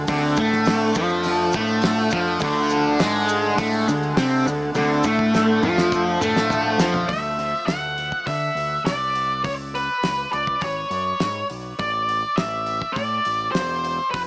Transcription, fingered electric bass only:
0.09 D2
0.38 A2
0.96 F2
1.55 A2
2.13 F2
2.42 D2
3.00 G#2
3.59 A2
3.88 D2
4.17 C3
4.45 D2
4.75 D2
5.05 A2
5.63 F2
6.21 A2
6.78 F2
7.09 D2
7.67 D2
8.28 D3
8.55 D2
8.84 C2
9.45 C#2
10.03 C#2
10.33 C#2
10.62 G#1
10.90 F#2
11.21 G#2
11.51 B1
11.80 A1
12.38 A1
12.97 A2
13.26 A1
13.56 E1
14.14 F1

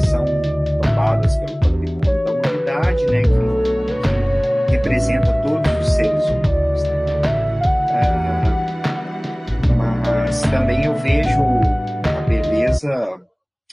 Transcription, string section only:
3.23 D3 A3 B3 F#4 C#5
4.84 G3
5.64 F3 A#3 F4
6.44 E3 A3 E4 F#5
8.04 G3 B3
9.64 A3 B3 D4
11.24 G3
12.03 F3 A#3 F4

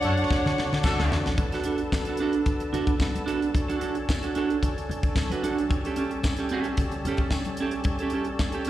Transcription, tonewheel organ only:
Already playing: D3 D4 F#4
1.37 D3 B3 A4
3.53 C#4
5.68 G3

